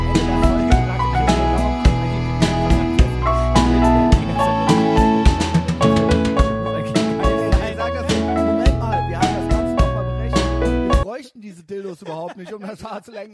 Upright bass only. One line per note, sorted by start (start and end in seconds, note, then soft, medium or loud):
0.00 0.55 E1 medium
0.72 1.68 B1 medium
1.85 2.82 E1 medium
2.98 3.95 B1 medium
4.12 5.09 A1 medium
5.25 6.22 E2 medium
6.39 7.36 A1 medium
7.52 8.49 E2 medium
8.66 9.63 E1 medium
9.79 10.76 B1 medium
10.93 11.03 E1 medium